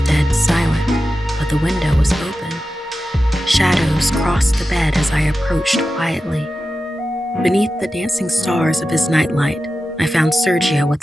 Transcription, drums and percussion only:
0, 0, Header, 1, 2, 480
1, 0, Start_track
1, 0, Key_signature, 5, "minor"
1, 0, Tempo, 810811
1, 1724, Time_signature, 4, 2, 24, 8
1, 6475, End_track
2, 0, Start_track
2, 0, Title_t, "Drums"
2, 46, Note_on_c, 9, 51, 69
2, 53, Note_on_c, 9, 38, 46
2, 105, Note_off_c, 9, 51, 0
2, 112, Note_off_c, 9, 38, 0
2, 178, Note_on_c, 9, 51, 44
2, 238, Note_off_c, 9, 51, 0
2, 284, Note_on_c, 9, 51, 84
2, 291, Note_on_c, 9, 38, 111
2, 343, Note_off_c, 9, 51, 0
2, 350, Note_off_c, 9, 38, 0
2, 424, Note_on_c, 9, 38, 37
2, 483, Note_off_c, 9, 38, 0
2, 522, Note_on_c, 9, 51, 67
2, 582, Note_off_c, 9, 51, 0
2, 763, Note_on_c, 9, 51, 82
2, 822, Note_off_c, 9, 51, 0
2, 1003, Note_on_c, 9, 51, 64
2, 1062, Note_off_c, 9, 51, 0
2, 1139, Note_on_c, 9, 36, 88
2, 1198, Note_off_c, 9, 36, 0
2, 1244, Note_on_c, 9, 51, 90
2, 1251, Note_on_c, 9, 38, 116
2, 1303, Note_off_c, 9, 51, 0
2, 1310, Note_off_c, 9, 38, 0
2, 1379, Note_on_c, 9, 51, 45
2, 1438, Note_off_c, 9, 51, 0
2, 1485, Note_on_c, 9, 51, 63
2, 1544, Note_off_c, 9, 51, 0
2, 1726, Note_on_c, 9, 51, 84
2, 1786, Note_off_c, 9, 51, 0
2, 1861, Note_on_c, 9, 36, 96
2, 1920, Note_off_c, 9, 36, 0
2, 1966, Note_on_c, 9, 51, 73
2, 1973, Note_on_c, 9, 38, 48
2, 2026, Note_off_c, 9, 51, 0
2, 2033, Note_off_c, 9, 38, 0
2, 2204, Note_on_c, 9, 51, 86
2, 2211, Note_on_c, 9, 38, 121
2, 2263, Note_off_c, 9, 51, 0
2, 2270, Note_off_c, 9, 38, 0
2, 2348, Note_on_c, 9, 38, 52
2, 2407, Note_off_c, 9, 38, 0
2, 2446, Note_on_c, 9, 51, 68
2, 2505, Note_off_c, 9, 51, 0
2, 2580, Note_on_c, 9, 36, 96
2, 2639, Note_off_c, 9, 36, 0
2, 2684, Note_on_c, 9, 46, 77
2, 2743, Note_off_c, 9, 46, 0
2, 2820, Note_on_c, 9, 51, 39
2, 2879, Note_off_c, 9, 51, 0
2, 2927, Note_on_c, 9, 51, 71
2, 2934, Note_on_c, 9, 38, 101
2, 2986, Note_off_c, 9, 51, 0
2, 2993, Note_off_c, 9, 38, 0
2, 3068, Note_on_c, 9, 38, 32
2, 3128, Note_off_c, 9, 38, 0
2, 3165, Note_on_c, 9, 51, 63
2, 3224, Note_off_c, 9, 51, 0
2, 3406, Note_on_c, 9, 51, 78
2, 3465, Note_off_c, 9, 51, 0
2, 6475, End_track
0, 0, End_of_file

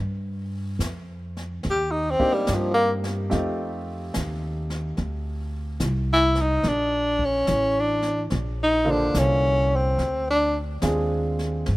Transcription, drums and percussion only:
0, 0, Header, 1, 2, 480
1, 0, Start_track
1, 0, Key_signature, -2, "major"
1, 0, Tempo, 835655
1, 1901, Time_signature, 4, 2, 24, 8
1, 6756, End_track
2, 0, Start_track
2, 0, Title_t, "Drums"
2, 460, Note_on_c, 9, 38, 60
2, 460, Note_on_c, 9, 44, 63
2, 518, Note_off_c, 9, 38, 0
2, 518, Note_off_c, 9, 44, 0
2, 785, Note_on_c, 9, 38, 31
2, 842, Note_off_c, 9, 38, 0
2, 937, Note_on_c, 9, 25, 42
2, 937, Note_on_c, 9, 38, 44
2, 995, Note_off_c, 9, 38, 0
2, 1263, Note_on_c, 9, 36, 55
2, 1320, Note_off_c, 9, 36, 0
2, 1418, Note_on_c, 9, 38, 60
2, 1418, Note_on_c, 9, 44, 52
2, 1475, Note_off_c, 9, 38, 0
2, 1475, Note_off_c, 9, 44, 0
2, 1745, Note_on_c, 9, 38, 39
2, 1802, Note_off_c, 9, 38, 0
2, 1901, Note_off_c, 9, 25, 0
2, 1901, Note_on_c, 9, 25, 44
2, 1901, Note_on_c, 9, 38, 43
2, 1959, Note_off_c, 9, 38, 0
2, 2378, Note_on_c, 9, 38, 62
2, 2378, Note_on_c, 9, 44, 58
2, 2435, Note_off_c, 9, 38, 0
2, 2435, Note_off_c, 9, 44, 0
2, 2700, Note_on_c, 9, 38, 34
2, 2757, Note_off_c, 9, 38, 0
2, 2855, Note_off_c, 9, 25, 0
2, 2855, Note_on_c, 9, 25, 50
2, 2855, Note_on_c, 9, 38, 42
2, 2912, Note_off_c, 9, 38, 0
2, 3330, Note_on_c, 9, 38, 63
2, 3330, Note_on_c, 9, 44, 59
2, 3388, Note_off_c, 9, 38, 0
2, 3388, Note_off_c, 9, 44, 0
2, 3647, Note_on_c, 9, 38, 38
2, 3705, Note_off_c, 9, 38, 0
2, 3809, Note_off_c, 9, 25, 0
2, 3809, Note_on_c, 9, 25, 44
2, 3809, Note_on_c, 9, 38, 44
2, 3866, Note_off_c, 9, 38, 0
2, 4131, Note_on_c, 9, 36, 42
2, 4188, Note_off_c, 9, 36, 0
2, 4290, Note_on_c, 9, 38, 66
2, 4290, Note_on_c, 9, 44, 63
2, 4348, Note_off_c, 9, 38, 0
2, 4348, Note_off_c, 9, 44, 0
2, 4608, Note_on_c, 9, 38, 36
2, 4665, Note_off_c, 9, 38, 0
2, 4769, Note_off_c, 9, 25, 0
2, 4769, Note_on_c, 9, 25, 44
2, 4769, Note_on_c, 9, 38, 45
2, 4826, Note_off_c, 9, 38, 0
2, 5252, Note_on_c, 9, 38, 64
2, 5252, Note_on_c, 9, 44, 59
2, 5310, Note_off_c, 9, 38, 0
2, 5310, Note_off_c, 9, 44, 0
2, 5737, Note_off_c, 9, 25, 0
2, 5737, Note_on_c, 9, 25, 53
2, 5737, Note_on_c, 9, 38, 46
2, 5794, Note_off_c, 9, 38, 0
2, 6213, Note_on_c, 9, 38, 62
2, 6213, Note_on_c, 9, 44, 54
2, 6270, Note_off_c, 9, 38, 0
2, 6270, Note_off_c, 9, 44, 0
2, 6542, Note_on_c, 9, 38, 39
2, 6599, Note_off_c, 9, 38, 0
2, 6698, Note_off_c, 9, 25, 0
2, 6698, Note_on_c, 9, 25, 51
2, 6698, Note_on_c, 9, 38, 45
2, 6756, Note_off_c, 9, 25, 0
2, 6756, Note_off_c, 9, 38, 0
2, 6756, End_track
0, 0, End_of_file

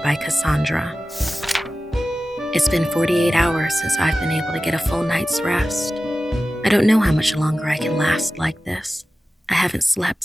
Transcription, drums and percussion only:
0, 0, Header, 1, 2, 480
1, 0, Start_track
1, 0, Tempo, 729927
1, 1272, Time_signature, 4, 2, 24, 8
1, 6685, End_track
2, 0, Start_track
2, 0, Title_t, "Drums"
2, 311, Note_on_c, 9, 36, 58
2, 377, Note_off_c, 9, 36, 0
2, 792, Note_on_c, 9, 36, 65
2, 857, Note_off_c, 9, 36, 0
2, 1272, Note_on_c, 9, 36, 67
2, 1338, Note_off_c, 9, 36, 0
2, 1752, Note_on_c, 9, 36, 61
2, 1818, Note_off_c, 9, 36, 0
2, 2233, Note_on_c, 9, 36, 63
2, 2299, Note_off_c, 9, 36, 0
2, 2713, Note_on_c, 9, 36, 69
2, 2779, Note_off_c, 9, 36, 0
2, 3196, Note_on_c, 9, 36, 72
2, 3261, Note_off_c, 9, 36, 0
2, 3677, Note_on_c, 9, 36, 66
2, 3743, Note_off_c, 9, 36, 0
2, 4157, Note_on_c, 9, 36, 57
2, 4222, Note_off_c, 9, 36, 0
2, 4638, Note_on_c, 9, 36, 64
2, 4704, Note_off_c, 9, 36, 0
2, 6685, End_track
0, 0, End_of_file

